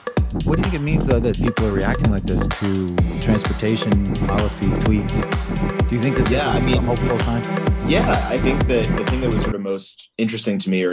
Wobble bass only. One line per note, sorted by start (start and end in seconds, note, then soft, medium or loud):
0.30 0.62 E1 medium
0.87 1.09 E1 medium
1.11 1.45 E1 medium
1.71 1.92 E1 loud
1.94 2.26 E1 loud
2.28 2.51 G1 medium
2.98 3.33 E1 medium
4.05 4.37 E1 medium
4.62 4.84 E1 loud
4.86 5.20 E1 loud
5.46 5.67 E1 medium
6.16 6.25 G1 medium
6.50 6.72 E1 loud
6.73 7.08 E1 medium
7.80 8.12 E1 medium
8.37 8.59 E1 medium
8.61 8.95 E1 medium
9.21 9.42 E1 loud
9.44 9.52 E1 loud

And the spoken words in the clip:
What do you think it means, though, that people are reacting like this to transportation policy tweets? Do you think that this Yeah, I is a hopeful sign? Yeah, I think that the thing that was sort of most interesting to me or